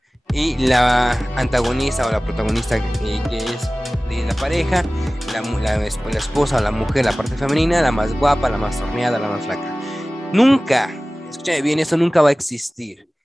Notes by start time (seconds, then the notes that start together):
0.29 E1 E3 G3 D4 F#4 B4, kick
0.67 kick, closed hi-hat, low bongo
0.75 clap
0.90 closed hi-hat
1.12 F#1, kick, closed hi-hat
1.20 low bongo
1.43 E1, kick, low bongo
1.58 closed hi-hat
1.66 clap
1.80 closed hi-hat
1.89 E5
2.03 closed hi-hat
2.11 A1 B2 A3 B3 G4, kick
2.49 kick, closed hi-hat, low bongo
2.57 clap
2.72 closed hi-hat
2.80 G5
2.94 B1, kick, closed hi-hat
3.25 E5, kick, low bongo
3.40 closed hi-hat
3.48 clap
3.62 E5, kick, closed hi-hat
3.85 closed hi-hat
3.93 C2 G3 E4, kick
4.31 kick, closed hi-hat, low bongo
4.39 clap
4.50 B3 D4, closed hi-hat
4.55 E4 G4
4.76 D2, kick, closed hi-hat
4.84 low bongo
5.07 kick, low bongo
5.21 closed hi-hat
5.29 clap
5.44 closed hi-hat
5.52 C2
5.67 closed hi-hat
5.75 D1 C3 F#3 A3 D4, kick
6.12 kick, closed hi-hat, low bongo
6.20 clap
6.33 A3 C4 E4 F#4, closed hi-hat
6.58 E1, kick, closed hi-hat
6.89 F#1, kick, low bongo
7.00 A3 C4, closed hi-hat
7.05 E4 F#4
7.12 clap
7.26 kick, closed hi-hat
7.49 G3, closed hi-hat
7.56 E1 E3 G3 B3 D4 F#4, kick
7.64 F#4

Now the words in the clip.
Y la antagonista o la protagonista eh, que es de la pareja, la, la, la esposa o la mujer, la parte femenina, la más guapa, la más torneada, la más flaca. Nunca, escúchame bien, eso nunca va a existir